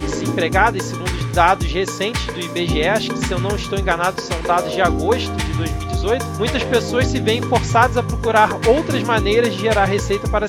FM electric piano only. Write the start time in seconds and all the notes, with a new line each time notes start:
Already playing: G#2 A#3 C4 D#4 G#4 C5
0.00 D4 G4
0.13 A#3 D#4
0.24 A#2 C4 D4 F4
0.28 G#4
2.67 D#3 A#3 C4 F4
2.71 G4
4.46 G4 C5
4.59 A#4 D#5
4.73 F4 A#4
4.84 F2 G#3 C4 D#4
4.88 G4
6.48 A#4 D#5
6.62 G4 C5
6.89 D#4 G#4
7.00 G#2 A#3 C4 D#4
7.04 G4
8.89 A#2 G#3 C4 D4
8.93 F4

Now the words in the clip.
desempregadas, segundo os dados recentes do IBGE, que se eu não estou enganado são dados de agosto de 2018, muitas pessoas se veem forçadas a procurar outras maneiras de gerar receita para